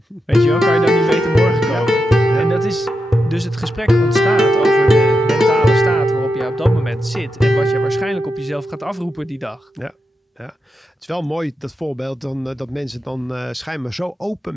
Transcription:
0.32 1.69 F4 medium
0.32 darbuka dum medium
0.61 1.87 G4 medium
0.87 1.18 A4 medium
0.97 darbuka ka soft
1.09 1.43 A#4 medium
1.09 darbuka tek medium
1.35 1.68 A4 medium
1.35 darbuka dum medium
1.61 1.94 A#4 medium
1.61 darbuka ka soft
1.87 3.05 A4 medium
1.87 darbuka tek medium
2.11 3.37 G4 medium
2.11 darbuka dum medium
2.75 darbuka ka soft
2.87 darbuka tek medium
3.12 darbuka dum medium
3.38 darbuka ka soft
3.63 darbuka tek medium
3.88 5.24 F4 medium
3.88 darbuka dum medium
4.15 4.64 G4 medium
4.39 4.90 A4 medium
4.63 5.67 G4 medium
4.63 darbuka tek medium
4.88 5.35 A4 medium
4.88 darbuka dum medium
5.14 darbuka ka soft
5.29 5.47 A#4 medium
5.39 6.58 A4 medium
5.39 darbuka tek soft
5.64 7.13 G4 medium
5.64 darbuka dum medium
5.91 darbuka ka soft
6.03 darbuka ka soft
6.15 darbuka ka soft
6.28 darbuka ka soft
6.41 darbuka tek medium
6.66 darbuka dum medium
6.90 darbuka ka soft
7.15 darbuka tek medium
7.40 11.29 G4 medium
7.40 darbuka dum medium

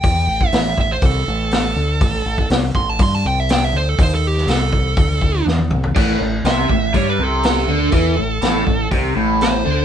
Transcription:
0.00 0.49 G5 loud
0.00 kick loud
0.00 open hi-hat medium
0.04 0.27 E2 medium
0.27 0.51 A1 medium
0.41 kick medium
0.49 0.76 A1 loud
0.49 0.76 E5 loud
0.49 open hi-hat medium
0.54 snare loud
0.78 1.01 A1 medium
0.78 0.91 E5 medium
0.78 kick medium
0.92 1.05 C5 medium
1.01 1.25 C2 loud
1.01 2.48 A4 loud
1.01 kick loud
1.01 open hi-hat medium
1.28 1.74 A1 medium
1.51 snare loud
1.51 open hi-hat medium
1.76 2.00 D2 medium
2.01 2.24 A1 medium
2.01 kick loud
2.01 open hi-hat medium
2.26 2.49 A1 medium
2.38 kick medium
2.50 2.74 C2 loud
2.50 snare loud
2.50 open hi-hat medium
2.75 2.98 A1 medium
2.75 2.89 C6 medium
2.75 kick medium
2.89 3.01 A5 medium
2.99 3.23 G2 loud
2.99 3.15 C6 medium
2.99 kick loud
2.99 open hi-hat medium
3.15 3.26 A5 medium
3.25 3.71 C2 medium
3.25 3.40 G5 medium
3.40 3.51 E5 loud
3.49 3.64 G5 medium
3.49 snare loud
3.49 open hi-hat medium
3.64 3.75 E5 medium
3.73 3.96 D2 medium
3.73 3.89 C5 medium
3.89 4.00 A4 loud
3.99 4.45 D#2 loud
3.99 4.13 C5 medium
3.99 kick loud
3.99 open hi-hat medium
4.15 4.27 A4 medium
4.27 4.49 G4 medium
4.37 snare soft
4.47 4.93 C2 loud
4.47 5.45 A4 loud
4.47 snare loud
4.47 open hi-hat medium
4.73 kick medium
4.96 5.43 D2 loud
4.96 kick loud
4.96 open hi-hat medium
5.21 kick medium
5.46 5.69 E2 loud
5.46 snare medium
5.59 high tom medium
5.71 5.94 C2 medium
5.71 mid tom medium
5.84 floor tom medium
5.96 6.19 A1 medium
5.96 6.20 A2 loud
5.96 kick loud
5.96 crash loud
6.21 6.44 A1 medium
6.21 6.41 A2 medium
6.44 6.68 C2 loud
6.44 6.69 C3 medium
6.44 6.94 E5 medium
6.44 snare loud
6.44 open hi-hat medium
6.69 6.93 A1 medium
6.69 6.90 A2 medium
6.69 kick medium
6.94 7.17 G2 medium
6.94 7.18 G3 loud
6.94 7.07 C#5 medium
6.94 kick medium
6.94 open hi-hat medium
7.09 7.23 B4 medium
7.19 7.65 C2 medium
7.19 7.68 C3 medium
7.23 7.45 A4 medium
7.43 8.88 A4 medium
7.43 snare loud
7.43 open hi-hat medium
7.57 snare soft
7.68 7.91 D2 medium
7.68 7.92 D3 loud
7.92 8.16 E2 medium
7.92 8.16 E3 loud
7.92 kick loud
7.92 open hi-hat medium
8.18 8.41 A1 medium
8.18 8.37 A2 medium
8.42 8.65 A1 loud
8.42 8.65 A2 medium
8.42 snare loud
8.42 open hi-hat medium
8.66 8.90 A1 medium
8.66 8.86 A2 medium
8.66 kick medium
8.91 9.14 C2 medium
8.91 9.15 C3 loud
8.91 kick medium
8.91 open hi-hat medium
9.16 9.62 A1 medium
9.16 9.64 A2 medium
9.41 9.85 C5 medium
9.41 snare loud
9.41 open hi-hat medium
9.65 9.85 D2 medium
9.65 9.85 D3 medium

